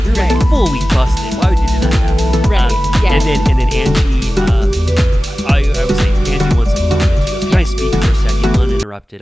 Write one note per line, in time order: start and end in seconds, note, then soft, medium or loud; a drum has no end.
0.00 3.42 A3 medium
0.00 3.42 E4 medium
0.00 3.42 B4 medium
0.04 0.38 B1 medium
0.04 shaker soft
0.15 0.36 A5 loud
0.15 open hi-hat medium
0.15 ride medium
0.15 high conga medium
0.15 shaker medium
0.30 0.42 E3 loud
0.30 0.42 B3 medium
0.30 0.42 A4 loud
0.30 closed hi-hat medium
0.30 shaker soft
0.35 0.42 C6 medium
0.41 0.67 B1 loud
0.41 0.93 B5 loud
0.41 kick loud
0.41 closed hi-hat medium
0.41 ride medium
0.41 shaker soft
0.55 high conga loud
0.55 shaker soft
0.66 1.02 F#1 medium
0.66 open hi-hat loud
0.66 ride medium
0.66 shaker medium
0.81 closed hi-hat medium
0.81 low conga medium
0.81 shaker soft
0.91 1.32 A5 loud
0.91 kick loud
0.91 clap loud
0.91 closed hi-hat medium
0.91 ride medium
0.91 high conga medium
0.91 shaker soft
1.06 1.15 B1 medium
1.06 low conga medium
1.06 shaker soft
1.17 open hi-hat medium
1.17 ride medium
1.17 shaker medium
1.31 closed hi-hat medium
1.31 high conga medium
1.31 shaker soft
1.42 1.79 B1 loud
1.42 1.80 A5 loud
1.42 kick loud
1.42 closed hi-hat medium
1.42 ride medium
1.42 shaker soft
1.57 closed hi-hat soft
1.57 shaker soft
1.68 open hi-hat loud
1.68 ride medium
1.68 shaker medium
1.82 2.03 B1 medium
1.82 2.30 E3 medium
1.82 2.30 B3 medium
1.82 2.30 A4 medium
1.82 2.20 G5 loud
1.82 closed hi-hat medium
1.82 high conga medium
1.82 low conga medium
1.82 shaker soft
1.93 kick loud
1.93 clap loud
1.93 closed hi-hat medium
1.93 ride medium
1.93 shaker soft
2.08 2.41 B1 medium
2.08 closed hi-hat soft
2.08 shaker soft
2.19 2.46 A5 loud
2.19 open hi-hat medium
2.19 ride medium
2.19 shaker medium
2.33 2.45 E3 loud
2.33 2.45 B3 medium
2.33 2.45 A4 loud
2.33 closed hi-hat medium
2.33 shaker soft
2.44 2.66 F#1 loud
2.44 2.69 B5 loud
2.44 kick loud
2.44 closed hi-hat medium
2.44 ride medium
2.44 shaker soft
2.59 closed hi-hat soft
2.59 high conga medium
2.59 shaker soft
2.69 3.06 F#1 medium
2.69 3.22 B5 loud
2.69 open hi-hat loud
2.69 ride medium
2.69 shaker medium
2.84 closed hi-hat medium
2.84 low conga medium
2.84 shaker soft
2.94 kick loud
2.94 clap loud
2.94 closed hi-hat medium
2.94 ride medium
2.94 high conga medium
2.94 shaker soft
3.09 3.43 F#1 medium
3.09 3.21 E3 medium
3.09 3.21 B3 medium
3.09 3.21 A4 medium
3.09 closed hi-hat soft
3.09 low conga medium
3.09 shaker soft
3.20 3.97 A5 loud
3.20 open hi-hat medium
3.20 ride medium
3.20 shaker medium
3.35 closed hi-hat medium
3.35 high conga medium
3.35 shaker soft
3.46 3.82 E1 loud
3.46 7.23 G3 medium
3.46 8.83 F#4 medium
3.46 5.47 D5 medium
3.46 8.83 D6 medium
3.46 kick loud
3.46 closed hi-hat medium
3.46 ride medium
3.46 shaker soft
3.60 closed hi-hat soft
3.60 shaker soft
3.71 3.94 A4 medium
3.71 open hi-hat loud
3.71 ride medium
3.71 shaker medium
3.85 4.07 E1 medium
3.85 3.98 D3 medium
3.85 3.98 G3 medium
3.85 3.98 F#4 medium
3.85 closed hi-hat medium
3.85 high conga medium
3.85 low conga medium
3.85 shaker soft
3.96 kick loud
3.96 clap loud
3.96 closed hi-hat medium
3.96 ride medium
3.96 shaker soft
4.11 4.45 E1 medium
4.11 shaker soft
4.22 open hi-hat loud
4.22 ride medium
4.22 high conga medium
4.22 shaker medium
4.37 4.48 D3 loud
4.37 4.49 G3 medium
4.37 4.49 F#4 loud
4.37 closed hi-hat medium
4.37 shaker soft
4.47 4.74 E1 loud
4.47 4.70 G4 loud
4.47 kick loud
4.47 closed hi-hat medium
4.47 ride medium
4.47 shaker soft
4.62 high conga medium
4.62 shaker soft
4.73 5.09 E2 medium
4.73 open hi-hat loud
4.73 ride medium
4.73 shaker medium
4.87 5.09 B4 loud
4.87 closed hi-hat medium
4.87 low conga medium
4.87 shaker soft
4.97 kick loud
4.97 clap loud
4.97 closed hi-hat medium
4.97 ride medium
4.97 high conga medium
4.97 shaker soft
5.12 5.22 E1 medium
5.12 low conga medium
5.12 shaker soft
5.24 open hi-hat medium
5.24 ride medium
5.24 shaker medium
5.38 closed hi-hat medium
5.38 high conga loud
5.38 shaker soft
5.49 5.86 E1 loud
5.49 7.25 E5 medium
5.49 kick loud
5.49 closed hi-hat medium
5.49 ride medium
5.49 shaker soft
5.64 closed hi-hat soft
5.64 shaker soft
5.74 5.84 B4 medium
5.74 open hi-hat loud
5.74 ride medium
5.74 shaker medium
5.89 6.10 E1 medium
5.89 6.36 D3 medium
5.89 6.37 G3 medium
5.89 6.37 F#4 medium
5.89 5.96 B4 medium
5.89 closed hi-hat medium
5.89 high conga medium
5.89 low conga medium
5.89 shaker soft
6.00 kick loud
6.00 clap loud
6.00 closed hi-hat medium
6.00 ride medium
6.00 shaker soft
6.15 6.48 E1 medium
6.15 shaker soft
6.25 open hi-hat loud
6.25 ride medium
6.25 shaker medium
6.40 6.52 D3 loud
6.40 6.52 G3 loud
6.40 6.52 F#4 loud
6.40 closed hi-hat medium
6.40 shaker soft
6.51 6.78 E1 loud
6.51 kick loud
6.51 closed hi-hat medium
6.51 ride medium
6.51 shaker soft
6.66 7.33 D5 medium
6.66 high conga medium
6.66 shaker soft
6.76 7.13 E2 medium
6.76 open hi-hat loud
6.76 ride medium
6.76 shaker medium
6.91 7.03 D3 medium
6.91 7.03 G3 medium
6.91 7.03 F#4 medium
6.91 closed hi-hat medium
6.91 low conga medium
6.91 shaker soft
7.01 kick loud
7.01 clap loud
7.01 closed hi-hat medium
7.01 ride medium
7.01 high conga medium
7.01 shaker soft
7.16 7.25 E1 medium
7.16 low conga loud
7.16 shaker soft
7.27 8.83 A3 medium
7.27 8.83 E4 medium
7.27 8.83 B4 loud
7.27 open hi-hat loud
7.27 ride medium
7.27 shaker medium
7.42 closed hi-hat medium
7.42 high conga loud
7.42 shaker soft
7.52 7.89 G1 loud
7.52 kick loud
7.52 closed hi-hat medium
7.52 ride medium
7.52 shaker soft
7.67 closed hi-hat soft
7.67 shaker soft
7.78 8.01 A4 medium
7.78 open hi-hat loud
7.78 ride medium
7.78 shaker medium
7.92 8.14 G1 medium
7.92 8.04 E3 medium
7.92 8.04 A3 medium
7.92 8.04 B3 medium
7.92 8.04 F#4 medium
7.92 closed hi-hat medium
7.92 high conga loud
7.92 low conga medium
7.92 shaker soft
8.03 kick loud
8.03 clap loud
8.03 closed hi-hat medium
8.03 ride medium
8.03 shaker soft
8.18 8.52 G1 medium
8.18 shaker soft
8.29 open hi-hat loud
8.29 ride medium
8.29 high conga medium
8.29 shaker medium
8.43 8.55 E3 loud
8.43 8.55 A3 medium
8.43 8.55 B3 medium
8.43 8.55 F#4 loud
8.43 closed hi-hat medium
8.43 shaker soft
8.54 8.81 G1 loud
8.54 8.77 G4 loud
8.54 kick loud
8.54 closed hi-hat medium
8.54 ride medium
8.54 shaker soft
8.69 high conga loud
8.69 shaker soft
8.80 8.83 G2 medium
8.80 open hi-hat loud
8.80 ride medium
8.80 shaker medium